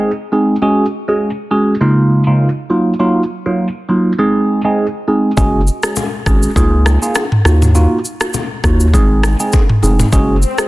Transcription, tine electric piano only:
Already playing: G#3 C4 D#4 G#4
0.32 G#3 C4 D#4 G#4
0.62 G#3 C#4 F#4 G#4
1.08 G#3 C#4 F#4 G#4
1.51 G#3 C#4 F#4 G#4
1.81 C#3 G#3 A#3 D#4 F4
2.27 C#3 G#3 A#3 D#4 F4
2.70 F#3 A#3 D#4 F4
2.99 F#3 A#3 D#4 F4
3.46 F#3 A#3 D#4 F4
3.89 F#3 A#3 D#4 F4
4.18 G#3 C4 D#4 G#4
4.64 G#3 C4 D#4 G#4
5.07 G#3 C4 D#4 G#4
5.37 G#3 C#4 F#4 G#4
5.83 G#3 C#4 F#4 G#4
6.26 G#3 C#4 F#4 G#4
6.56 A#3 D#4 F4 G#4
7.02 A#3 D#4 F4 G#4
7.45 A#3 D#4 F4 F#4
7.75 A#3 D#4 F4 F#4
8.21 A#3 D#4 F4 F#4
8.64 A#3 D#4 F4 F#4
8.93 G#3 C4 D#4 G#4
9.40 G#3 C4 D#4 G#4
9.83 G#3 C4 D#4 G#4
10.12 G#3 C#4 F#4 G#4
10.58 G#3 C#4 F#4 G#4

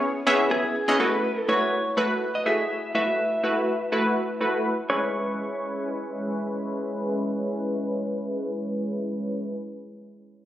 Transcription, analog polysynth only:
0.26 B3 C#4 E4 G#4 E5
0.88 B3 C#4 E4 G#4 D#5
0.99 A3 E4 F#4 B4
1.48 A3 E4 F#4 B4
1.97 A3 E4 F#4 B4
2.46 A3 E4 F#4 G#4
2.94 A3 E4 F#4 B4
3.43 A3 E4 F#4 B4
3.92 A3 E4 F#4 B4
4.41 A3 E4 F#4 B4
4.90 G#3 C#4 E4 B4

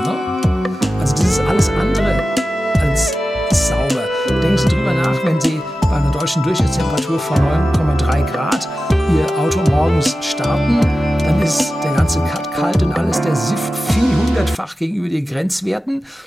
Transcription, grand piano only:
Already playing: D3 A3 C4 E4 F#4
0.81 G#2 G#3 A#3 C4
0.85 F#4
1.55 G3 D4 E4
1.61 F4 A4 B4
4.25 G3 C4
4.29 D4 E4
4.34 G4
7.32 D3 A3 C4
7.38 E4 F4 G4
10.79 D3 A3
10.83 C4 E4
10.88 F#4
13.12 D3 A3 C4 E4
13.16 F4
13.86 D3 A3
13.91 E4 F4
13.95 A#4
14.02 B4

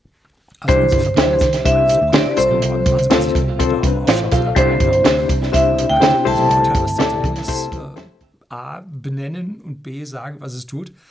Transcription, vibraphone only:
0.68 C5
1.66 E5
2.12 D5
2.38 C5
4.57 C5
5.53 E5
5.90 G5
6.27 A5

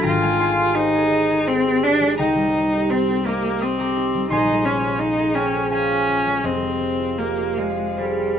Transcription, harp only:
0.03 G#1 G5 A#5
0.22 G#3 F5 G#5
0.39 D#4 G#5 C6
0.59 G4
0.76 C5
0.95 G#4
1.11 D#5
1.30 G#4
1.47 C5
1.65 G4
1.85 D#4
2.00 G#3
2.18 C2 G5 A#5
2.36 G3
2.54 D#4
2.72 G4
2.90 C5
3.08 G4
3.26 D#5 A#5 D6
3.44 G4
3.61 C5 C6 D#6
3.78 G4 A#5 D6
3.97 D#4
4.15 G3
4.30 A#1 G#5 C6
4.48 G#3
4.65 C#4
4.80 F4
4.99 C5
5.16 G#4
5.34 C#5 G5 A#5
5.53 G#4
5.71 C5 F5 G#5
5.90 F4
6.08 C#4
6.27 G#3
6.43 F1 F2 C5 D#5
6.62 G#3
6.80 C4
6.98 F4
7.17 G4
7.38 F4
7.57 C4 D5 F5
7.78 F4
7.97 G4 G#4 C5
8.18 F4

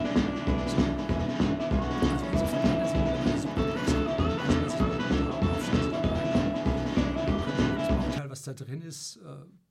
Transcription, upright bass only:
0.05 muted upright bass stroke
0.16 G#1
0.36 muted upright bass stroke
0.47 B1
0.67 muted upright bass stroke
0.78 B1
0.98 muted upright bass stroke
1.09 E1
1.40 G#1
1.60 muted upright bass stroke
1.71 B1
1.91 muted upright bass stroke
2.02 B1
2.21 muted upright bass stroke
2.33 E1
2.64 G#1
2.83 muted upright bass stroke
2.95 B1
3.14 muted upright bass stroke
3.26 G#1
3.45 muted upright bass stroke
3.57 A1
3.75 muted upright bass stroke
3.88 C#2
4.07 muted upright bass stroke
4.19 E2
4.49 E2
4.69 muted upright bass stroke
4.80 A1
5.11 C#2
5.31 muted upright bass stroke
5.42 E2
5.62 muted upright bass stroke
5.73 D#2
5.93 muted upright bass stroke
6.04 E1
6.24 muted upright bass stroke
6.35 G#1
6.66 B1
6.86 muted upright bass stroke
6.97 B1
7.16 muted upright bass stroke
7.28 E1
7.47 muted upright bass stroke
7.59 G#1
7.78 muted upright bass stroke
7.90 B1

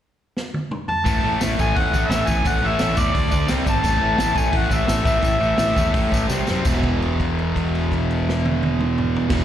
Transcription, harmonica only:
0.89 A5
1.60 G#5
1.77 F#5
2.07 E5
2.28 G#5
2.48 F#5
2.67 E5
3.00 D5
3.70 A5
4.37 G#5
4.56 F#5
4.74 E5

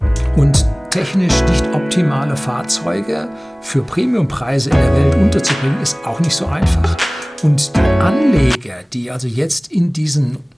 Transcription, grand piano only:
Already playing: G#3 B3 D#4 E4 B4
1.29 A3 C#4 E4 F#4 B4
4.71 B3 C#4 E4 G#4 C#5
7.75 A3 C#4 E4 F#4
7.79 C5
7.85 C#5

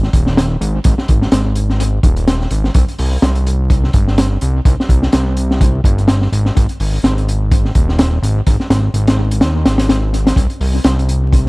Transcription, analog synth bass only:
0.13 D#1
0.61 G#1
0.85 G#1
1.09 G#1
1.32 G#1
2.03 D#1
2.51 G#1
2.75 C2
2.99 C2
3.23 C2
3.94 G1
4.42 C2
4.65 C2
4.89 C2
5.13 C2
5.84 G1
6.32 G#1
6.57 G#1
6.80 G#1
7.04 G#1
7.75 D#1
8.22 G#1
8.47 G#1
8.70 G#1
8.94 G#1
9.41 D#2
9.65 G#1
10.36 C2
10.60 C2
10.84 C2

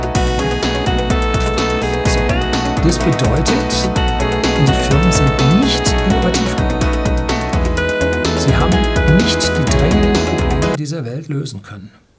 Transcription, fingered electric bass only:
0.15 B1
0.39 B1
0.63 B1
0.87 B1
1.34 B1
1.58 B1
1.82 B1
2.05 B1
2.29 B1
2.53 B1
2.77 B1
3.24 B1
3.48 B1
3.72 B1
3.96 B1
4.20 B1
4.44 B1
4.67 B1
5.15 B1
5.39 B1
5.63 B1
5.86 B1
6.10 B1
6.34 B1
6.58 B1
7.05 B1
7.29 B1
7.53 E2
8.01 E2
8.25 E2
8.48 E2
8.96 E2
9.20 E2
9.44 E2
9.67 E2
9.91 E2
10.15 E2
10.39 E2

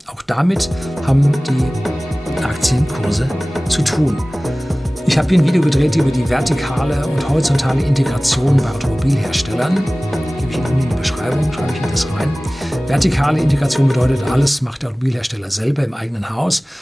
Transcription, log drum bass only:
0.56 E2
0.97 E2
1.85 D#2
2.26 C#2
2.37 D#2
2.63 E2
3.04 E2
3.30 F#2
3.56 E2
3.93 D#2
4.33 E2
4.44 B1
4.70 B1
5.11 B1
6.00 A#1
6.41 G#1
6.51 A#1
6.77 B1
7.18 B1
7.44 C#2
7.70 B1
8.06 A#1
8.47 B1
8.58 G#1
8.84 E2
9.24 E2
10.13 D#2
10.54 C#2
10.65 D#2
10.91 E2
11.32 E2
11.58 F#2
11.84 E2
12.20 D#2
12.61 E2
12.72 B1
12.98 B1
13.39 B1
14.27 A#1

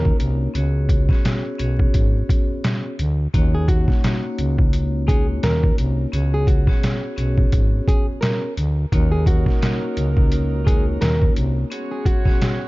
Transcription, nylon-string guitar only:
Already playing: A#4
3.54 G#4
3.68 F#4
5.08 G#4
5.44 A#4
6.34 G#4
6.47 F#4
7.88 G#4
8.21 A#4
9.12 G#4
9.27 F#4
10.67 G#4
11.01 A#4
11.91 G#4
12.06 F#4

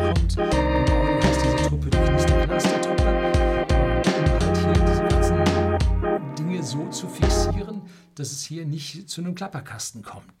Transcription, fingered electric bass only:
Already playing: F2
0.52 C2
1.23 C2
1.58 D2
1.93 D#2
3.56 muted fingered electric bass stroke
3.70 A#1
4.40 F2
5.11 F2
7.23 F1

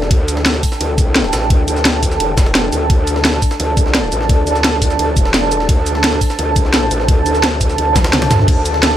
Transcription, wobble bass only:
0.11 D2
0.81 D2
0.98 C2
1.33 A1
1.50 D2
1.68 D2
2.20 E1
2.73 D2
2.90 D2
3.60 D2
3.77 C2
4.12 A1
4.29 D2
4.47 D2
4.99 D2
5.17 E1
5.69 D2
6.39 D2
6.56 C2
6.91 A1
7.08 D2
7.26 D2
7.78 D2
8.31 D2
8.48 D2

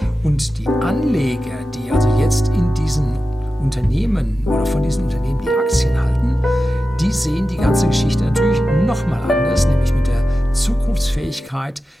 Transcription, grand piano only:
0.66 B3 C4 D4 G4
1.90 C4 D4 D#4
1.95 F#4
4.46 G3 B3 D4
4.51 E4
5.47 A#4
6.44 B4
7.58 G#3 C4
7.66 D4
7.70 G4
8.36 A#4
8.68 C5
9.24 C4 F4
9.30 D5

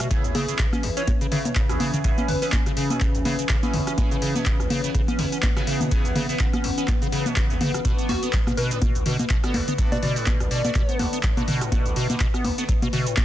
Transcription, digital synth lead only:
0.35 G#4
0.97 C#5
2.28 B4
2.42 B4
8.09 F#4
8.57 B4
9.92 D5
10.03 D5
10.51 D5

